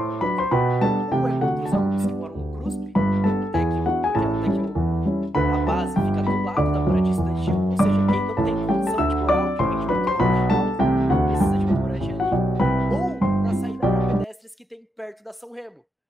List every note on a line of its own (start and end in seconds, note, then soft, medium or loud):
0.00 0.17 A2 medium
0.00 0.20 C5 medium
0.00 0.20 A5 medium
0.00 0.21 C6 medium
0.21 0.38 F#3 soft
0.21 0.39 D4 soft
0.21 0.39 B4 medium
0.21 0.39 B5 medium
0.38 0.51 C5 medium
0.38 0.51 C6 medium
0.51 0.77 B2 medium
0.51 0.80 B4 medium
0.51 0.80 G5 medium
0.51 0.82 B5 medium
0.81 0.98 G3 medium
0.81 0.99 B3 soft
0.81 0.99 D4 medium
0.81 1.11 A4 medium
0.81 1.12 A5 loud
1.11 1.38 C3 medium
1.11 1.28 E3 soft
1.11 1.29 A3 soft
1.11 1.29 E4 soft
1.11 1.41 G4 medium
1.11 1.42 G5 medium
1.41 1.68 D3 medium
1.41 1.58 A3 soft
1.41 1.59 D4 soft
1.41 1.65 F#4 medium
1.41 1.66 F#5 medium
1.65 1.72 A5 medium
1.72 1.99 G2 medium
1.72 2.60 G4 soft
1.72 2.60 D5 soft
1.72 2.63 G5 medium
2.04 2.20 G3 soft
2.04 2.20 B3 soft
2.04 2.21 D4 soft
2.35 2.60 D2 soft
2.65 2.82 G3 soft
2.65 2.81 B3 soft
2.65 2.82 D4 soft
2.95 3.21 G1 medium
2.95 3.21 G2 medium
2.95 3.23 B4 medium
2.95 3.25 B5 medium
3.24 3.41 G3 soft
3.24 3.41 B3 soft
3.24 3.41 D4 soft
3.24 3.53 A4 medium
3.24 3.54 A5 medium
3.54 3.80 E2 medium
3.54 3.80 E3 medium
3.54 3.83 G#4 soft
3.54 3.85 G#5 medium
3.86 4.02 B3 soft
3.86 4.02 D4 soft
3.86 4.03 E4 soft
3.86 4.02 F#4 medium
3.86 4.03 F#5 medium
4.04 4.15 G#4 medium
4.04 4.16 G#5 medium
4.15 4.41 A1 medium
4.15 4.41 A2 medium
4.15 5.20 A4 medium
4.15 5.23 A5 medium
4.46 4.63 G3 medium
4.46 4.63 C#4 soft
4.46 4.64 E4 medium
4.75 5.01 E2 medium
4.75 5.01 E3 medium
5.05 5.22 G3 soft
5.05 5.22 C#4 soft
5.05 5.22 E4 medium
5.35 5.61 D2 medium
5.35 5.61 D3 medium
5.35 5.64 B4 medium
5.35 5.66 B5 medium
5.67 5.83 F#3 soft
5.67 5.84 C4 soft
5.67 5.84 D4 medium
5.67 5.95 A4 medium
5.67 5.97 A5 medium
5.96 6.23 G1 medium
5.96 6.22 G2 medium
5.96 6.25 G4 medium
5.96 6.27 G5 medium
6.26 6.43 G3 soft
6.26 6.43 B3 soft
6.26 6.44 D4 soft
6.26 6.55 B4 medium
6.26 6.57 B5 medium
6.57 6.83 D2 medium
6.57 6.83 D3 medium
6.57 7.62 D5 medium
6.57 7.65 D6 medium
6.87 7.10 F#2 medium
6.87 7.10 F#3 medium
7.18 7.40 E2 medium
7.18 7.40 E3 medium
7.47 7.70 F#2 medium
7.47 7.70 F#3 medium
7.79 8.04 G1 medium
7.79 8.05 G2 medium
7.79 8.07 D5 medium
7.79 8.09 D6 medium
8.09 8.25 G3 soft
8.09 8.25 B3 soft
8.09 8.26 D4 soft
8.09 8.37 B4 medium
8.09 8.39 B5 medium
8.37 8.64 A1 medium
8.37 8.63 A2 medium
8.37 8.67 A4 medium
8.37 8.68 A5 medium
8.69 8.86 G3 soft
8.69 8.85 A3 soft
8.69 8.86 C#4 soft
8.69 8.86 G4 medium
8.69 8.87 G5 medium
8.87 8.99 A4 medium
8.87 8.99 A5 medium
8.98 9.24 D2 medium
8.98 9.24 D3 medium
8.98 9.27 E5 medium
8.98 9.29 E6 medium
9.29 9.46 F#3 soft
9.29 9.46 C4 soft
9.29 9.46 D4 medium
9.29 9.57 D5 medium
9.29 9.59 D6 medium
9.59 9.85 A1 medium
9.59 9.85 A2 medium
9.59 9.88 C5 medium
9.59 9.89 C6 medium
9.89 10.05 F#3 soft
9.89 10.06 D4 soft
9.89 10.06 B4 medium
9.89 10.07 B5 medium
10.07 10.19 C5 medium
10.07 10.20 C6 medium
10.20 10.45 B1 medium
10.20 10.45 B2 medium
10.20 10.48 B4 medium
10.20 10.50 B5 medium
10.50 10.66 G3 medium
10.50 10.67 B3 medium
10.50 10.67 D4 medium
10.50 10.79 A4 medium
10.50 10.80 A5 loud
10.79 11.05 C2 medium
10.79 11.05 C3 medium
10.79 10.96 E3 soft
10.79 10.96 A3 soft
10.79 10.97 E4 soft
10.79 11.08 G4 medium
10.79 11.10 G5 medium
11.10 11.36 D2 medium
11.10 11.36 D3 medium
11.10 11.27 A3 soft
11.10 11.27 D4 soft
11.10 11.33 F#4 medium
11.10 11.34 F#5 medium
11.34 11.40 A5 medium
11.40 11.66 G1 medium
11.40 11.66 G2 medium
11.40 12.28 G4 medium
11.40 12.31 G5 medium
11.70 11.93 C2 medium
11.70 11.93 C3 medium
12.00 12.23 A1 soft
12.00 12.23 A2 medium
12.20 12.31 F#4 medium
12.20 12.31 F#5 medium
12.31 12.54 B1 medium
12.31 12.54 B2 medium
12.31 12.60 G4 soft
12.31 12.60 D5 soft
12.31 12.59 G5 medium
12.60 12.86 C2 medium
12.60 12.86 C3 medium
12.60 13.17 B4 medium
12.60 13.17 G5 medium
12.60 13.20 B5 medium
12.90 13.07 G3 soft
12.90 13.08 C4 soft
12.90 13.08 E4 soft
13.21 13.47 G1 medium
13.21 13.47 G2 medium
13.21 13.78 C5 medium
13.21 13.78 G5 medium
13.21 13.82 C6 medium
13.51 13.68 G3 soft
13.51 13.68 C4 soft
13.51 13.69 E4 soft
13.82 14.08 B1 medium
13.82 14.08 B2 medium
13.82 14.24 G4 medium
13.82 14.24 D5 medium
13.82 14.24 G5 medium
14.12 14.24 G3 soft
14.12 14.24 D4 soft